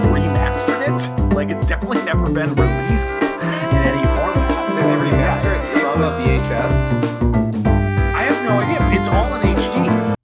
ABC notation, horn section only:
X:1
M:4/4
L:1/8
Q:"Swing 16ths" 1/4=94
K:Gmix
V:1 name="Horn section"
[F,Be]6- [F,Be] z | [G,Ec]8- | [G,Ec]6- [G,Ec] z | z4 [B,,Ad]4 |]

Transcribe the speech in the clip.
remastered it, like it's definitely never been released in any format. Did So, they remaster yeah, it, from was- a VHS? I have no idea. It's all in HD,